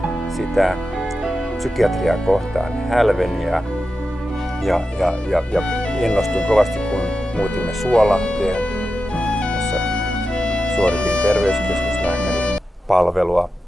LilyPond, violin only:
\new Staff \with { instrumentName = "Violin" } { \time 3/4 \key a \major \tempo 4 = 102 b'2 b'4 | cis''4 a'4 a'4 | b'4 fis''8 e''8 d''8 b'8 | fis''8 e''4. cis''4 |
b'4 cis''4 b'4 | gis''8 fis''4. e''4 | d''4 e''4 d''4 | }